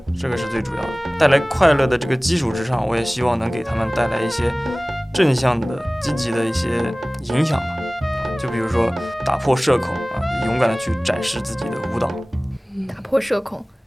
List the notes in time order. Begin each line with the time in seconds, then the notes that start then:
0.07 F2, davul low
0.20 davul high
0.32 F3 A3, davul high
0.37 C5
0.44 davul high
0.56 C2, davul high
0.62 A#4
0.83 F3 A3, davul high
0.94 davul high
1.05 F2, davul high
1.12 A4
1.31 F3 A3, davul high
1.43 davul high
1.53 C2, davul low
1.60 A4
1.79 F3 A3, davul high
2.01 F3 A3, davul high
2.25 F2, davul low
2.39 davul high
2.51 F3 A3, davul high
2.61 davul high
2.73 C2, davul high
2.97 F3 A3, davul high
3.09 davul high
3.21 F2, davul high
3.46 F3 A3, davul high
3.58 davul high
3.64 C#5
3.68 C2, davul low
3.85 C5
3.93 F3 A3, davul high
4.16 F3 A3, davul high
4.32 A#4
4.38 C#2, davul low
4.53 davul high
4.66 F3 B3, davul high
4.75 F5, davul high
4.88 G#1, davul high
5.14 F3 B3, davul high
5.26 davul high
5.38 C#2, davul high
5.62 F3 B3, davul high
5.77 D#5
5.85 G#1, davul low
6.02 C#5
6.06 F3 C5, davul high
6.11 B3
6.16 C#5
6.32 F3 B3, davul high
6.48 C5
6.55 F2, davul low
6.68 davul high
6.79 F3 A3, davul high
6.92 C5, davul high
7.03 C2, davul high
7.16 davul high
7.29 F3 A3 D#5, davul high
7.42 davul high
7.52 F2 F5, davul high, davul low
7.78 F3 A3, davul high
7.89 davul high
8.01 C2 D#5, davul low
8.15 davul high
8.25 F3 A3, davul high
8.38 C#5
8.46 F3 A3 C5, davul high
8.59 davul high
8.70 F2 C#5, davul low
8.91 F3 F5
8.97 A3 D#5, davul high
9.08 davul high
9.20 C2, davul high
9.44 F3, davul high
9.48 A3
9.57 davul high
9.68 F2, davul high
9.74 C5
9.94 F3 A3, davul high
10.17 C2, davul low
10.21 F5
10.41 F3 A3, davul high
10.65 F3 A3 C#5, davul high
10.88 F2 C5, davul low
10.99 C#5, davul high
11.07 C5
11.13 F3 A3 C#5, davul high
11.22 C5, davul high
11.30 C#5
11.35 C2 C5, davul high
11.44 C#5
11.53 C5
11.61 F3 A3 C#5, davul high
11.70 C5, davul high
11.84 F2, davul high
12.10 F3 A3, davul high
12.22 davul high
12.33 C2, davul low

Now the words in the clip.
这个是最主要的。带来快乐的这个基础之上，我也希望能给他们带来一些正向的、积极的一些影响吧。啊，就比如说打破社恐啊，勇敢的去展示自己的舞蹈。打破社恐。